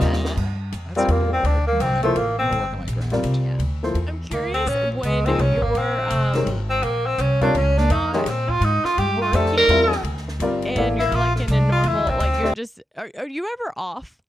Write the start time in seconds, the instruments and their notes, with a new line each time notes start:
Already playing: grand piano G3 C4 F4 A#4 D#5
0.00 upright bass D#2, snare, hi-hat pedal
0.13 snare
0.25 snare
0.37 upright bass G2, kick, crash
0.72 upright bass F2, hi-hat pedal, ride
0.95 grand piano G3 C4 F4 A#4 D5, tenor saxophone C4, ride
1.08 upright bass E2, tenor saxophone A#3, ride
1.33 tenor saxophone C4
1.44 upright bass D2, tenor saxophone D4, ride
1.67 tenor saxophone A#3
1.80 upright bass C2, tenor saxophone C4, hi-hat pedal, ride
2.03 grand piano F3 A#3 E4 A4 C5, tenor saxophone A3, ride
2.16 upright bass A1, tenor saxophone A#3, ride
2.39 tenor saxophone C4
2.51 upright bass G1, ride
2.88 upright bass A#1, hi-hat pedal, ride
3.00 snare
3.10 grand piano G3 C4 F4 A#4 D5, snare, ride
3.23 upright bass C2, ride
3.59 upright bass D2, ride
3.83 grand piano F3 A#3 E4 A4 C5, snare
3.95 upright bass E2, ride
4.31 upright bass D2, tenor saxophone A#3, hi-hat pedal, ride
4.54 tenor saxophone C4, ride
4.67 upright bass A#1, tenor saxophone C#4, ride
4.91 tenor saxophone F3
5.03 upright bass C#2, tenor saxophone G#3, hi-hat pedal, ride
5.26 grand piano F3 A#3 D#4 G#4 C5, tenor saxophone C4, ride
5.38 upright bass C2, tenor saxophone C#4, ride
5.51 upright bass A#1
5.62 upright bass G#1, tenor saxophone A#3, kick
5.75 upright bass A#1, tenor saxophone C4, ride
6.10 upright bass F1, hi-hat pedal, ride
6.33 grand piano D#3 G#3 C#4 G4 A#4, snare, ride
6.46 upright bass G#1, ride
6.70 tenor saxophone C4
6.83 upright bass A#1, tenor saxophone A#3, ride
7.06 tenor saxophone C4
7.18 upright bass C2, tenor saxophone C#4, hi-hat pedal, ride
7.41 grand piano G3 C4 F4 A#4 C#5, tenor saxophone D4, kick, ride
7.54 upright bass C#2, tenor saxophone C#4, ride
7.77 tenor saxophone D4, snare
7.90 upright bass F2, tenor saxophone D#4, ride
8.13 grand piano D#3 G#3 C#4 G4 A#4, tenor saxophone G#3, snare
8.25 upright bass A#2, tenor saxophone C4, snare, hi-hat pedal, ride
8.49 tenor saxophone F4, kick
8.61 upright bass G#2, tenor saxophone D#4, ride
8.84 tenor saxophone F4, muted upright bass stroke, snare
8.98 upright bass G2, tenor saxophone G4, ride
9.22 tenor saxophone F4
9.33 upright bass F2, grand piano A3 D4 G4 C5 E5, tenor saxophone A4, hi-hat pedal, ride
9.46 snare
9.57 tenor saxophone A#4, snare
9.68 upright bass E2, grand piano G3 C4 F4 A#4 E5, ride
9.92 snare
10.03 upright bass D2, ride
10.17 snare
10.28 snare
10.40 upright bass G1, grand piano G3 C4 F4 A#4 D5, hi-hat pedal, ride
10.62 ride
10.76 upright bass A1, grand piano A#3 E4 A4 D5 F5, ride
10.99 tenor saxophone E4, snare
11.12 upright bass A#1, tenor saxophone F4, ride
11.36 tenor saxophone A3, snare
11.48 upright bass C2, tenor saxophone D4, hi-hat pedal, ride
11.72 tenor saxophone F4
11.83 upright bass E2, tenor saxophone E4, ride
11.96 upright bass D2
12.07 upright bass A#1, tenor saxophone C4, kick, ride
12.19 upright bass D2, ride
12.33 snare
12.43 grand piano A3 D4 G4 C5 E5, snare